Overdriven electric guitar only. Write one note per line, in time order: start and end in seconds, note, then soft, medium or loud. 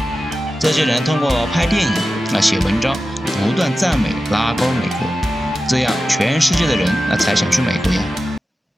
0.00 0.30 D3 medium
0.00 0.30 A3 loud
0.00 0.30 D4 loud
0.31 0.57 D3 medium
0.31 0.57 A3 medium
0.63 1.28 C4 medium
0.63 1.29 G4 loud
0.63 1.29 C5 medium
1.29 1.61 F3 loud
1.29 1.61 C4 medium
1.29 1.62 F4 loud
1.62 1.94 G3 medium
1.62 1.94 D4 medium
1.62 1.95 G4 medium
1.95 2.59 A3 medium
1.95 2.60 E4 medium
1.95 2.60 A4 loud
2.60 2.91 D3 medium
2.60 2.91 A3 medium
2.60 2.92 D4 loud
2.93 3.19 D3 medium
2.93 3.19 A3 medium
3.25 3.90 C4 medium
3.25 3.90 G4 medium
3.25 3.91 C5 medium
3.91 4.56 D3 medium
3.91 4.56 A3 medium
3.91 4.56 D4 loud
4.57 5.22 F3 medium
4.57 5.22 C4 loud
4.57 5.22 F4 medium
5.22 5.54 D3 medium
5.22 5.54 A3 medium
5.22 5.55 D4 medium
5.55 5.81 D3 medium
5.55 5.81 A3 medium
5.87 6.52 C4 medium
5.87 6.52 G4 loud
5.87 6.52 C5 loud
6.53 7.17 D3 loud
6.53 7.17 A3 medium
6.53 7.18 D4 medium
7.18 7.83 F3 medium
7.18 7.83 C4 loud
7.18 7.83 F4 loud
7.83 8.14 D3 medium
7.83 8.15 A3 medium
7.83 8.16 D4 loud
8.16 8.38 D3 medium
8.16 8.38 A3 medium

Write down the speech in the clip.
这些人通过拍电影啊、写文章，不断赞美、拉高美国，这样全世界的人那才想去美国呀。